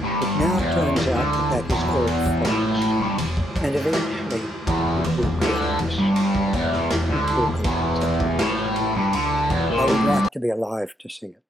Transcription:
0.02 picked electric bass G1, distorted electric guitar G2
0.21 ride
0.40 kick
0.58 picked electric bass E1, distorted electric guitar E2, kick, ride
0.95 picked electric bass E1, distorted electric guitar E2, snare, ride
1.14 picked electric bass D2, distorted electric guitar D3
1.33 ride
1.52 picked electric bass E1, distorted electric guitar E2
1.69 picked electric bass E1, distorted electric guitar E2, kick, ride
2.07 ride
2.26 kick
2.43 picked electric bass A1, distorted electric guitar A2, snare, ride
2.81 ride
2.98 picked electric bass G1, distorted electric guitar G2
3.17 picked electric bass E1, distorted electric guitar E2, ride
3.37 kick
3.56 kick, ride
3.75 snare
3.93 snare, ride
4.30 ride
4.67 picked electric bass E1, distorted electric guitar E2, kick, ride
5.03 picked electric bass E1, distorted electric guitar E2, ride
5.23 picked electric bass E1, distorted electric guitar E2, kick
5.41 picked electric bass D2, distorted electric guitar D3, snare, ride
5.61 snare
5.79 picked electric bass E1, distorted electric guitar E2, ride
5.97 picked electric bass G1, distorted electric guitar G2
6.16 ride
6.35 kick
6.53 picked electric bass E1, distorted electric guitar E2, kick, ride
6.72 snare
6.90 picked electric bass E1, distorted electric guitar E2, snare, ride
7.08 picked electric bass D2, distorted electric guitar D3
7.27 ride
7.45 picked electric bass E1, distorted electric guitar E2
7.64 picked electric bass E1, distorted electric guitar E2, kick, ride
8.01 ride
8.20 kick
8.38 picked electric bass A1, distorted electric guitar A2, snare, ride
8.76 ride
8.94 picked electric bass G1, distorted electric guitar G2
9.12 picked electric bass D2, distorted electric guitar D3, ride
9.50 picked electric bass E1, distorted electric guitar E2, kick, ride
9.69 picked electric bass A#1, distorted electric guitar A#2
9.87 picked electric bass A1, distorted electric guitar A2, lead electric guitar D5, snare, ride
10.06 picked electric bass G1, distorted electric guitar G2
10.24 picked electric bass A1, distorted electric guitar A2, ride

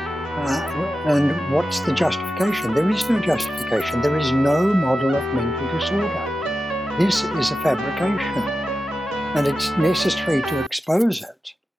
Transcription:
Already playing: cello E2, bouzouki B2 E3 B3 G4
0.06 bagpipes A4
0.25 bouzouki B2 E3 B3 G4, bagpipes B4
0.47 bagpipes D5 E5
0.66 bouzouki B2 E3, bagpipes C#5 E5
0.71 bouzouki B3 G4
0.94 bagpipes B4
1.14 cello F#2, bouzouki A2 F#3 C#4 F#4, bagpipes D5
1.39 bagpipes C#5
1.58 bouzouki A2 F#3 C#4 F#4, bagpipes B4
1.84 bagpipes A4
1.99 bouzouki A2 F#3, bagpipes B4
2.03 bouzouki C#4 F#4, bagpipes F#4
2.43 bouzouki A2 D3, bagpipes F#4 A4
2.48 cello D2, bouzouki A3 F#4
2.69 bagpipes A4 B4
2.91 bouzouki A2 D3 A3 F#4, bagpipes B4
3.16 bouzouki D3 A3 F#4, bagpipes D5
3.36 bouzouki A2 D3 A3 F#4, bagpipes C#5
3.49 bagpipes D5
3.76 cello E2, bouzouki G2 E3, bagpipes E5 F#5
3.81 bouzouki B3 G4
4.24 bouzouki G2 E3 B3 G4
4.49 bouzouki E3 B3 G4
4.68 bouzouki G2 E3 B3 G4
5.09 bouzouki G2 E3, bagpipes G4 F#5
5.13 cello E2, bouzouki B3 G4, five-string banjo G4
5.36 five-string banjo A4, bagpipes A4 B4
5.56 bouzouki G2 E3 B3 G4, five-string banjo B4, bagpipes B4
5.82 five-string banjo D5, bagpipes D5
5.99 bouzouki G2 E3 B3, five-string banjo C#5, bagpipes C#5 E5
6.03 bouzouki G4
6.26 bagpipes B4, five-string banjo B4
6.42 bouzouki A2 D3 A3, five-string banjo D5, bagpipes D5 E5
6.46 cello D2, bouzouki F#4
6.71 bagpipes C#5, five-string banjo C#5
6.87 bouzouki A2 D3, five-string banjo B4, bagpipes B4 E5
6.92 bouzouki A3 F#4
7.15 bagpipes A4, five-string banjo A4
7.31 bouzouki A2 D3, bagpipes F#4 B4, five-string banjo F#4
7.35 bouzouki A3 F#4
7.75 bouzouki A2, bagpipes A4
7.79 cello C#2, bouzouki E3 C#4 E4, bagpipes G4, five-string banjo G4
8.03 five-string banjo A4, bagpipes A4
8.18 bagpipes C#5
8.22 bouzouki A2 E3 C#4 E4, bagpipes B4, five-string banjo B4
8.47 bagpipes D5, five-string banjo D5
8.64 bouzouki A2 E3, bagpipes C#5 E5, five-string banjo C#5
8.68 bouzouki C#4 E4
8.88 bouzouki E4, five-string banjo B4, bagpipes B4 E5
8.92 bouzouki E3 C#4
9.07 bagpipes C#5
9.11 cello D2, bouzouki A2 E3 D4 F#4, bagpipes B4, five-string banjo B4
9.36 bagpipes A4, five-string banjo A4
9.52 bouzouki A2, bagpipes A4 B4
9.56 bouzouki E3 D4 F#4, five-string banjo A4
9.80 bagpipes C#5, five-string banjo C#5
10.00 bouzouki A2 E3 D4 F#4, bagpipes D5, five-string banjo D5
10.44 cello E2, bouzouki G2 E3 B3 G4, bagpipes G4, five-string banjo G4

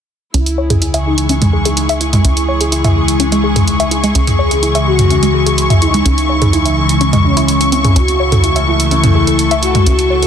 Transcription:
0.34 analog synth bass C#2, ambient pad C#3 E3 G#3, synth pluck C#4, analog synth lead E4, string section E4, closed hi-hat
0.46 closed hi-hat
0.58 string section G#4, synth pluck C#5
0.70 synth pluck G#4, closed hi-hat, mid tom
0.82 synth pluck E4, closed hi-hat
0.94 synth pluck E5, closed hi-hat
0.98 string section C#6
1.06 analog synth lead D#4
1.18 closed hi-hat
1.29 synth pluck C#4, closed hi-hat
1.42 synth pluck G#3, closed hi-hat, mid tom
1.53 synth pluck G#4
1.65 synth pluck G#4, closed hi-hat
1.77 closed hi-hat
1.89 synth pluck E5, closed hi-hat
2.01 analog synth lead E4, synth pluck E4, closed hi-hat
2.13 synth pluck G#3, closed hi-hat, mid tom
2.25 analog synth bass C#2, synth pluck C#4, closed hi-hat
2.37 closed hi-hat
2.48 synth pluck C#5
2.61 synth pluck G#4, closed hi-hat
2.72 synth pluck E4, closed hi-hat
2.84 synth pluck E5, closed hi-hat, mid tom
3.08 closed hi-hat
3.20 synth pluck C#4, closed hi-hat
3.32 synth pluck G#3, closed hi-hat
3.44 analog synth lead D#4, synth pluck G#4
3.56 synth pluck G#4, closed hi-hat, mid tom
3.68 closed hi-hat
3.80 synth pluck E5, closed hi-hat
3.91 synth pluck E4, closed hi-hat
4.04 synth pluck G#3, closed hi-hat
4.15 analog synth bass C#2, synth pluck C#4, analog synth lead G#4, closed hi-hat
4.27 closed hi-hat, mid tom
4.39 synth pluck C#5
4.51 synth pluck G#4, closed hi-hat
4.63 synth pluck E4, closed hi-hat
4.75 synth pluck E5, closed hi-hat
4.87 analog synth lead F#4
4.99 closed hi-hat, mid tom
5.10 synth pluck C#4, closed hi-hat
5.23 synth pluck G#3, closed hi-hat
5.34 synth pluck G#4
5.46 synth pluck G#4, closed hi-hat
5.58 closed hi-hat
5.70 synth pluck E5, closed hi-hat, mid tom
5.82 analog synth lead D#4, synth pluck E4, closed hi-hat
5.94 synth pluck G#3, closed hi-hat
6.06 analog synth bass C#2, synth pluck C#4, closed hi-hat
6.18 closed hi-hat
6.29 synth pluck C#5
6.42 synth pluck G#4, closed hi-hat, mid tom
6.53 synth pluck E4, closed hi-hat
6.65 synth pluck E5, closed hi-hat
6.89 closed hi-hat
7.01 synth pluck C#4, closed hi-hat
7.13 synth pluck G#3, closed hi-hat, mid tom
7.25 analog synth lead C#4, synth pluck E4
7.37 synth pluck E4, closed hi-hat
7.48 closed hi-hat
7.61 synth pluck C#4, closed hi-hat
7.72 synth pluck C4, closed hi-hat
7.84 synth pluck G#4, closed hi-hat, mid tom
7.96 analog synth bass C#2, ambient pad A3, synth pluck C#4, analog synth lead F#4, closed hi-hat
8.08 string section A4, closed hi-hat
8.20 synth pluck C#5
8.32 synth pluck A4, closed hi-hat, mid tom
8.44 synth pluck E4, closed hi-hat
8.56 synth pluck E5, closed hi-hat
8.67 analog synth lead E4
8.80 closed hi-hat
8.91 synth pluck C#4, closed hi-hat
9.04 synth pluck C#4, closed hi-hat, mid tom
9.15 synth pluck G#4
9.27 synth pluck A4, closed hi-hat
9.39 closed hi-hat
9.51 synth pluck E5, closed hi-hat
9.63 synth pluck E4, analog synth lead F#4, closed hi-hat
9.75 synth pluck G#3, closed hi-hat, mid tom
9.86 analog synth bass C#2, synth pluck C#4, closed hi-hat
9.99 closed hi-hat
10.10 synth pluck C#5
10.23 synth pluck A4, closed hi-hat

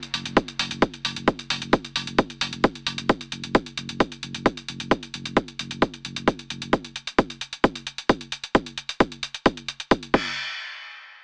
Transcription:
0.03 closed hi-hat
0.14 sub bass F#1, open hi-hat
0.25 sub bass F#1, closed hi-hat
0.37 kick, closed hi-hat
0.48 closed hi-hat
0.59 sub bass F#1, open hi-hat
0.71 sub bass F#1, closed hi-hat
0.82 kick, closed hi-hat
0.94 closed hi-hat
1.05 sub bass F#1, open hi-hat
1.16 sub bass F#1, closed hi-hat
1.28 kick, closed hi-hat
1.39 closed hi-hat
1.50 sub bass F#1, open hi-hat
1.62 sub bass F#1, closed hi-hat
1.73 kick, closed hi-hat
1.85 closed hi-hat
1.96 sub bass F#1, open hi-hat
2.07 sub bass F#1, closed hi-hat
2.18 kick, closed hi-hat
2.30 closed hi-hat
2.41 sub bass F#1, open hi-hat
2.53 sub bass F#1, closed hi-hat
2.64 kick, closed hi-hat
2.75 closed hi-hat
2.87 sub bass F#1, open hi-hat
2.98 sub bass F#1, closed hi-hat
3.09 kick, closed hi-hat
3.21 closed hi-hat
3.32 sub bass F#1, closed hi-hat
3.44 sub bass F#1, closed hi-hat
3.55 kick, closed hi-hat
3.66 closed hi-hat
3.77 sub bass F#1, closed hi-hat
3.89 sub bass F#1, closed hi-hat
4.00 kick, closed hi-hat
4.12 closed hi-hat
4.23 sub bass F#1, closed hi-hat
4.34 sub bass F#1, closed hi-hat
4.46 kick, closed hi-hat
4.57 closed hi-hat
4.68 sub bass F#1, closed hi-hat
4.80 sub bass F#1, closed hi-hat
4.91 kick, closed hi-hat
5.03 closed hi-hat
5.14 sub bass F#1, closed hi-hat
5.25 sub bass F#1, closed hi-hat
5.37 kick, closed hi-hat
5.48 closed hi-hat
5.59 sub bass F#1, closed hi-hat
5.71 sub bass F#1, closed hi-hat
5.82 kick, closed hi-hat
5.94 closed hi-hat
6.05 sub bass F#1, closed hi-hat
6.16 sub bass F#1, closed hi-hat
6.28 kick, closed hi-hat
6.39 closed hi-hat
6.50 sub bass F#1, closed hi-hat
6.62 sub bass F#1, closed hi-hat
6.73 kick, closed hi-hat
6.84 closed hi-hat
6.96 closed hi-hat
7.07 closed hi-hat
7.18 kick, closed hi-hat
7.30 closed hi-hat
7.41 closed hi-hat
7.53 closed hi-hat
7.64 kick, closed hi-hat
7.75 closed hi-hat
7.87 closed hi-hat
7.98 closed hi-hat
8.09 kick, closed hi-hat
8.21 closed hi-hat
8.32 closed hi-hat
8.44 closed hi-hat
8.55 kick, closed hi-hat
8.66 closed hi-hat
8.78 closed hi-hat
8.89 closed hi-hat
9.00 kick, closed hi-hat
9.12 closed hi-hat
9.23 closed hi-hat
9.34 closed hi-hat
9.46 kick, closed hi-hat
9.57 closed hi-hat
9.68 closed hi-hat
9.80 closed hi-hat
9.91 kick, closed hi-hat
10.03 closed hi-hat
10.14 kick, crash

